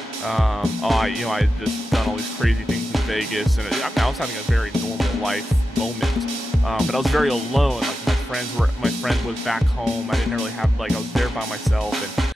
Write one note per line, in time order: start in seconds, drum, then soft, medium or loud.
0.13 open hi-hat loud
0.38 kick loud
0.64 open hi-hat loud
0.64 high conga medium
0.64 low conga medium
0.90 kick loud
0.90 snare loud
1.03 high conga medium
1.15 open hi-hat loud
1.41 kick loud
1.66 open hi-hat loud
1.66 high conga medium
1.92 kick loud
1.92 snare loud
2.06 high conga medium
2.18 open hi-hat loud
2.44 kick loud
2.69 open hi-hat loud
2.69 high conga loud
2.69 low conga medium
2.95 kick loud
2.95 snare loud
3.21 open hi-hat loud
3.46 kick loud
3.60 open hi-hat medium
3.71 snare medium
3.71 open hi-hat loud
3.97 kick loud
3.97 snare loud
4.22 open hi-hat loud
4.49 kick loud
4.74 open hi-hat loud
4.74 high conga loud
4.74 low conga medium
5.00 kick loud
5.00 snare loud
5.14 high conga medium
5.25 open hi-hat loud
5.51 kick loud
5.76 open hi-hat loud
5.76 high conga loud
6.03 kick loud
6.03 snare loud
6.16 high conga medium
6.28 open hi-hat loud
6.54 kick loud
6.79 open hi-hat loud
6.79 high conga loud
6.79 low conga medium
7.05 kick loud
7.05 snare loud
7.19 high conga medium
7.30 open hi-hat loud
7.56 kick loud
7.70 open hi-hat medium
7.82 snare medium
7.82 open hi-hat loud
8.07 kick loud
8.07 snare loud
8.34 open hi-hat loud
8.59 kick loud
8.84 open hi-hat loud
8.84 high conga loud
8.84 low conga medium
9.10 kick loud
9.10 snare loud
9.24 high conga medium
9.36 open hi-hat loud
9.61 kick loud
9.87 open hi-hat loud
9.87 high conga medium
10.13 kick loud
10.13 snare loud
10.26 high conga medium
10.38 open hi-hat loud
10.64 kick loud
10.89 open hi-hat loud
10.89 high conga medium
10.89 low conga medium
11.15 kick loud
11.15 snare loud
11.41 open hi-hat loud
11.67 kick loud
11.81 open hi-hat medium
11.92 snare medium
11.92 open hi-hat loud
12.18 kick loud
12.18 snare loud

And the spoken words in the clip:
um, oh, I, you know, I had just done all these crazy things in Vegas and I, mean, I was having a very normal life moment. Um, but I was very alone. Like my friends were, my friend was back home. I didn't really have, like, I was there by myself and